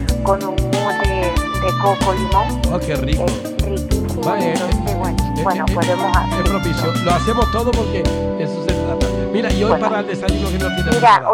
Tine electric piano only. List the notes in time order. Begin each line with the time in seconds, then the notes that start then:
0.07 A3 D4 E4 D5
2.62 A#3 D4 D#4 C5
3.90 G3 D#4 F4 A4
4.22 A5
4.54 G5
4.86 F5
5.17 G3 C4 D4 A5
7.72 G3 D4 E4 B4
8.04 G3 D4 E4 B4
8.67 G3 D4 E4 B4
9.00 G3 C#4 F#4 B4
10.27 F#3 D4 E4 E5